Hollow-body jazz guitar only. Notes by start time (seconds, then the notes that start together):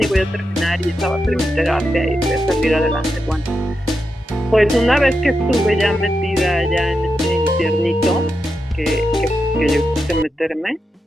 1.81 A#3 D4 E4
2.63 A#3 D4 E4
3.47 G3 B3 F4 A4
4.30 G3 B3 F4 A4
5.39 G3 B3 F4 A4
8.03 A#3 D4 E4
9.54 A#3 D4 E4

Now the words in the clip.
y voy a terminar y esa va a ser mi terapia y voy a salir adelante. Bueno, pues una vez que estuve ya metida ya en ese infiernito que, que, pues, que yo quise meterme